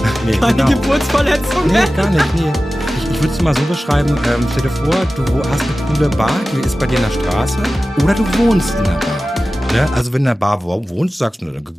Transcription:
Already playing: G3 C4 E4 F4 A4 C5 G5 E6
0.00 C2
0.08 snare, closed hi-hat
0.16 snare, closed hi-hat
0.31 G3 C4 E4 F4 A4, kick, closed hi-hat
0.42 closed hi-hat
0.49 closed hi-hat
0.59 closed hi-hat
0.65 G1 G3 C4 E4 F4 C5, kick, closed hi-hat
0.73 G3 C4 E4, closed hi-hat
0.77 F4 A4
0.83 snare, closed hi-hat
0.93 snare, closed hi-hat
1.01 C2, snare, closed hi-hat, open hi-hat
1.10 snare, closed hi-hat, open hi-hat
1.14 G1 G3 A#3 D4 A5 E6, kick, closed hi-hat
1.19 E4 A4
1.27 closed hi-hat
1.35 closed hi-hat
1.44 C5, snare
1.52 snare, closed hi-hat, open hi-hat
1.61 A#4
1.66 G3 A#3 D4, closed hi-hat
1.71 E4 A4
1.78 snare, closed hi-hat
1.86 D2, cross-stick, closed hi-hat
1.95 cross-stick
2.03 closed hi-hat
2.12 closed hi-hat
2.20 G4, snare, closed hi-hat
2.29 G4, kick, closed hi-hat
2.37 G4, closed hi-hat
2.53 G1 G3 A#3 D4 E4 A4, kick, closed hi-hat
2.71 E1, closed hi-hat
2.81 A#4, cross-stick, snare
2.88 A#4, snare, closed hi-hat
2.97 E4
3.04 G3 A#3 D4 E4 A4, closed hi-hat
3.15 snare, closed hi-hat
3.22 closed hi-hat
3.39 kick, closed hi-hat
3.56 snare, closed hi-hat
3.74 E5 D6, closed hi-hat
3.83 closed hi-hat
3.87 C2 G3 C4 D4, kick, closed hi-hat
3.92 E4 A#4
4.00 closed hi-hat
4.08 A#1, closed hi-hat
4.17 snare
4.25 snare, closed hi-hat, open hi-hat
4.38 G3 C4 D4, closed hi-hat
4.44 E4 A#4
4.51 snare, closed hi-hat
4.59 cross-stick, closed hi-hat
4.68 cross-stick
4.76 closed hi-hat
4.85 closed hi-hat
4.93 snare, closed hi-hat
5.02 kick, closed hi-hat
5.10 closed hi-hat
5.19 G1
5.25 C2 G3 C4 D4 E4 A#4, kick, closed hi-hat
5.44 A#1, closed hi-hat
5.53 cross-stick, snare, closed hi-hat
5.61 snare, closed hi-hat
5.70 snare
5.77 G3 C4 D4 E4 A#4, closed hi-hat
5.87 snare, closed hi-hat
5.95 closed hi-hat
6.04 closed hi-hat
6.10 G3 C4 D4 E4 C5, kick, closed hi-hat
6.18 G3 C4 D4
6.23 E4 A#4
6.29 snare, closed hi-hat, open hi-hat
6.46 snare, closed hi-hat, open hi-hat
6.55 closed hi-hat
6.60 F1 G3 C4 D4 A4 G5, kick, closed hi-hat
6.65 F4 A4
6.72 closed hi-hat
6.80 closed hi-hat
6.89 C5, snare
6.97 snare, closed hi-hat, open hi-hat
7.06 A4
7.11 G3 C4 D4, closed hi-hat
7.16 F4 A4
7.23 snare, closed hi-hat
7.31 C2, cross-stick, closed hi-hat
7.40 cross-stick
7.48 closed hi-hat
7.58 closed hi-hat
7.65 G4, snare, closed hi-hat
7.75 G4, kick, closed hi-hat
7.83 closed hi-hat
7.92 A4
7.98 F1 G3 C4 D4 F4 A4, kick, closed hi-hat
8.17 D1, closed hi-hat
8.26 cross-stick, snare
8.34 snare, closed hi-hat
8.49 G3 C4 D4 F4 A4, closed hi-hat
8.60 A4, snare, closed hi-hat
8.68 D5, closed hi-hat
8.85 kick, closed hi-hat
8.94 D5
9.02 snare, closed hi-hat
9.19 F5, closed hi-hat
9.28 closed hi-hat
9.33 D1 G3 C4 E4 C5 E6, kick, closed hi-hat
9.38 F4 A4
9.45 closed hi-hat
9.53 C2, closed hi-hat
9.62 snare
9.70 snare, closed hi-hat, open hi-hat
9.84 G3 C4 E4, closed hi-hat
9.89 F4 A4
9.96 snare, closed hi-hat

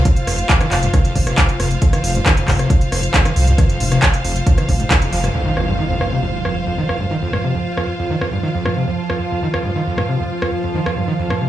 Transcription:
Already playing: F4 C5 F5
0.05 F2, kick, closed hi-hat
0.17 closed hi-hat
0.27 F1 F2, cross-stick, open hi-hat
0.39 closed hi-hat
0.49 F2, kick, clap, closed hi-hat
0.60 D#3, cross-stick, closed hi-hat
0.71 F1 F2, clap, open hi-hat
0.83 G2, closed hi-hat
0.93 D#3, kick, cross-stick, closed hi-hat
1.05 F2, closed hi-hat
1.15 F1 G#2, kick, open hi-hat
1.27 C3, cross-stick, closed hi-hat
1.38 F2, kick, clap, closed hi-hat
1.49 closed hi-hat
1.60 F1 F2, cross-stick, open hi-hat
1.71 closed hi-hat
1.82 F2, kick, closed hi-hat
1.93 D#3, cross-stick, closed hi-hat
2.04 F1 F2, open hi-hat
2.15 G2, closed hi-hat
2.26 D#3, kick, cross-stick, clap, closed hi-hat
2.37 F2, closed hi-hat
2.48 F1 G#2, kick, clap, open hi-hat
2.59 C3, cross-stick, closed hi-hat
2.70 F2, kick, closed hi-hat
2.81 closed hi-hat
2.92 F1 F2, cross-stick, open hi-hat
3.03 closed hi-hat
3.14 F2, kick, clap, closed hi-hat
3.25 D#3, cross-stick, closed hi-hat
3.36 C2 F2, open hi-hat
3.47 G2, closed hi-hat
3.58 D#3, kick, cross-stick, closed hi-hat
3.69 F2, closed hi-hat
3.80 F1 G#2, open hi-hat
3.92 C3, cross-stick, closed hi-hat
4.02 kick, clap, closed hi-hat
4.14 closed hi-hat
4.24 F1 F2, open hi-hat
4.36 closed hi-hat
4.46 F2, kick, closed hi-hat
4.58 D#3, cross-stick, closed hi-hat
4.69 F1 F3, kick, open hi-hat
4.80 G#2, closed hi-hat
4.91 F3, kick, cross-stick, clap, closed hi-hat
5.02 F2, closed hi-hat
5.13 F1 F3, open hi-hat
5.24 G2, cross-stick, closed hi-hat
5.35 F2 F3 F4, impact
5.46 D#3
5.57 F2, cross-stick
5.68 G2
5.79 D#3
5.90 F2
6.01 G#2, cross-stick
6.12 C3
6.23 F2
6.45 F2, cross-stick
6.67 F2
6.78 D#3
6.89 F2, cross-stick
7.00 G2
7.11 D#3
7.22 F2
7.33 G#2, cross-stick
7.44 C3
7.55 F2
7.77 F2, cross-stick
7.99 F2
8.10 D#3
8.21 F2, cross-stick
8.32 G2
8.43 D#3
8.55 F2
8.65 G#2, cross-stick
8.77 C3
8.87 F2
9.10 F2, cross-stick
9.32 F2
9.43 D#3
9.54 F2, cross-stick
9.65 G2
9.76 D#3
9.87 F2
9.98 G#2, cross-stick
10.09 C3
10.20 F2
10.42 F2, cross-stick
10.64 F2
10.75 D#3
10.86 F2, cross-stick
10.97 G2
11.08 D#3
11.19 F2
11.30 G#2, cross-stick
11.41 C3

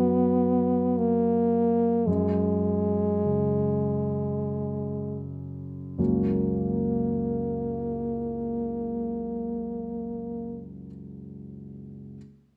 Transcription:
Already playing: F#2 F#3 B3
0.98 A#3
2.07 F#2 G#3
3.25 C#3
5.98 F#1 C#2 F#3 A#3 C#4 F#4

